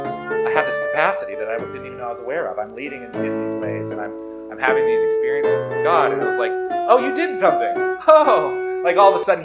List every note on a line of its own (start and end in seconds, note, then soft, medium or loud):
0.04 0.76 D2 medium
0.04 0.43 D2 loud
0.04 0.30 F4 medium
0.30 0.56 A4 medium
0.53 0.75 D2 medium
0.53 2.87 D5 loud
0.82 1.53 D2 medium
1.32 1.56 A4 soft
1.59 1.97 G1 loud
1.59 2.30 G2 medium
1.59 3.13 G3 medium
2.36 3.07 G2 medium
2.86 3.13 B3 soft
3.13 3.51 A1 loud
3.13 3.85 A2 medium
3.13 6.19 A3 medium
3.13 6.19 C#4 medium
3.13 5.44 E4 medium
3.62 3.84 A1 loud
3.91 4.62 A2 medium
4.67 5.05 E2 loud
4.67 5.39 A2 medium
4.67 5.42 A4 loud
5.43 5.93 B2 medium
5.43 5.51 A4 loud
5.43 5.70 C5 loud
5.71 5.92 A4 loud
5.92 6.21 C#3 medium
5.92 6.21 G4 loud
6.21 6.93 D2 medium
6.21 6.70 F#4 loud
6.70 6.98 F4 medium
6.99 7.70 D2 medium
6.99 7.47 F#4 medium
7.48 7.75 F4 medium
7.75 8.47 D2 medium
7.75 7.91 F#4 medium
8.24 9.23 F#4 medium
8.53 9.23 D2 medium
9.01 9.23 A4 loud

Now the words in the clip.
I have this capacity that I didn't even know I was aware of. I'm leading in, in these ways and I'm I'm having these experiences with God, and it was like, oh, you did something. Oh, like all of a sudden